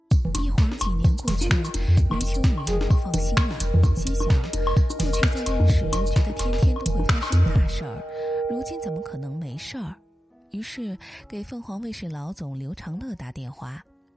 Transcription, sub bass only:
0.25 0.33 F1 loud
0.35 0.54 F1 loud
0.81 1.01 F1 medium
1.28 1.47 F1 medium
1.74 1.85 F1 loud
1.88 2.06 F2 medium
2.11 2.19 F1 loud
2.21 2.40 F1 loud
2.67 2.87 F1 medium
3.14 3.33 F1 medium
3.60 3.71 F1 loud
3.74 3.92 F2 medium
3.97 4.05 F1 loud
4.07 4.26 F1 loud
4.53 4.73 F1 medium
5.00 5.20 F1 medium
5.46 5.57 F1 loud
5.60 5.78 F2 medium
5.83 5.91 F1 loud
5.93 6.13 F1 loud
6.39 6.59 F1 medium
6.86 7.06 F1 medium
7.32 7.43 F2 medium
7.46 7.54 F1 medium
7.56 7.77 F1 loud

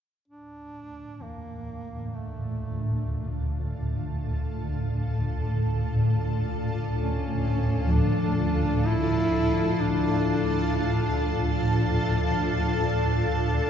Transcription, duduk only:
0.28 1.24 D4 loud
1.22 2.17 A#3 medium
2.16 3.59 A3 medium
6.94 7.92 C#4 medium
7.91 8.88 D4 medium
8.87 9.82 E4 loud
9.80 10.75 D4 medium
10.77 11.43 D4 medium

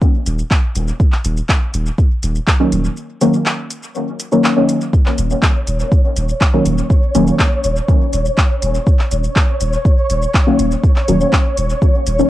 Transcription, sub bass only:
0.26 0.42 D#1 loud
0.75 0.91 D#1 medium
1.25 1.40 D#1 loud
1.74 1.89 D#1 medium
2.23 2.39 D#1 medium
2.72 2.88 D#1 medium
5.18 5.34 D#1 loud
5.67 5.83 D#1 medium
6.16 6.32 D#1 medium
6.66 6.81 D#1 medium
7.15 7.30 D#1 loud
7.64 7.80 D#1 medium
8.13 8.29 D#1 loud
8.62 8.78 D#1 medium
9.11 9.27 D#1 loud
9.61 9.76 D#1 medium
10.10 10.25 D#1 medium
10.59 10.75 D#1 medium
11.08 11.24 D#1 loud
11.57 11.73 D#1 medium
12.06 12.22 D#1 medium

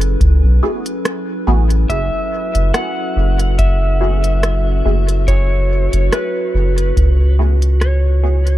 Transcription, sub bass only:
0.00 0.16 F#1 medium
0.21 0.41 C#2 loud
0.43 0.61 B1 medium
1.47 1.85 A1 loud
1.90 2.10 F#1 loud
2.55 2.72 F#1 medium
3.16 4.82 F#1 medium
4.86 5.88 F#1 medium
5.93 6.10 F#1 medium
6.54 6.92 F#1 medium
6.97 8.57 C#2 medium

